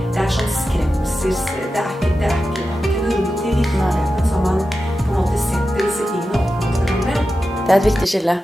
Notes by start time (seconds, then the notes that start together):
Already playing: A#1 C#3 A#3 C#4 F4 C5
0.13 tabla tin, shaker
0.27 tabla na, tabla ge, shaker
0.39 finger snap, shaker
0.54 C4, tabla tin
0.66 F1 C#4, kick, shaker
0.80 F4, tabla na, tabla ge, shaker
0.94 shaker
1.07 tabla na, shaker
1.20 A#3, shaker
1.35 C4, shaker
1.47 C#4, finger snap, shaker
1.62 F4, shaker
1.75 A#3, shaker
1.89 shaker
2.01 D#2 D#3 G#3 D#4 G#4, kick, shaker
2.16 tabla tin
2.29 F4, tabla tin, shaker
2.43 tabla na, tabla ge, shaker
2.56 finger snap, shaker
2.71 A#3, tabla tin
2.83 D#4 G4, kick, shaker
2.97 G#4, tabla ge, shaker
3.10 G#4, shaker
3.25 tabla tin, shaker
3.37 G#3, shaker
3.52 C#2 A#3, shaker
3.64 D#4, finger snap, shaker
3.78 G#4, tabla na, shaker
3.91 G#3, shaker
4.05 tabla tin, shaker
4.18 D#2 G#3 A#4, kick, tabla na, shaker
4.32 tabla tin, shaker
4.45 tabla tin, shaker
4.59 tabla na, tabla ge, shaker
4.72 finger snap, shaker
4.85 A#3, tabla tin
4.99 A#1 D#4, kick, shaker
5.13 G#4, tabla na, tabla ge, shaker
5.26 shaker
5.40 tabla na, shaker
5.53 C#2 A#4, shaker
5.68 G#4, shaker
5.80 D#5, finger snap, shaker
5.94 G#3, shaker
6.07 G#4, shaker
6.21 shaker
6.34 A#1 C#3 A#3 F4 C5, kick, shaker
6.48 closed hi-hat, tabla tin
6.60 G4, tabla tin, shaker
6.74 closed hi-hat, tabla na, tabla ge, shaker
6.88 G#4, finger snap, shaker
7.02 C4, closed hi-hat, tabla tin
7.15 C#4 A#4, kick, shaker
7.29 C4, closed hi-hat, tabla ge, shaker
7.42 F4, shaker
7.56 tabla tin, shaker
7.69 A#3, shaker
7.83 G#1 C4, closed hi-hat, shaker
7.96 C#4, finger snap, shaker